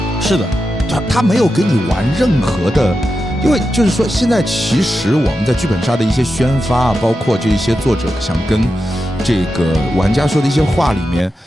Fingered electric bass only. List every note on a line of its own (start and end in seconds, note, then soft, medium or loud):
0.00 0.33 A1 loud
0.52 0.74 A1 loud
0.80 1.02 A1 loud
1.08 1.72 A2 medium
1.91 2.55 F#1 loud
2.75 2.96 F#1 loud
3.03 3.25 F#1 loud
3.30 3.55 C#2 medium
3.58 3.83 B1 medium
3.86 4.12 A1 medium
4.14 5.01 A1 loud
5.26 5.48 A1 medium
5.54 5.76 F#1 medium
6.10 6.96 E1 medium
7.50 7.78 E1 medium
7.78 8.22 B1 medium
8.34 8.45 E1 medium
8.48 8.59 E2 medium
8.63 9.49 F#1 loud
9.75 9.96 F#1 medium
10.02 10.24 F#1 medium
10.59 10.80 F#2 medium
10.87 11.20 B1 loud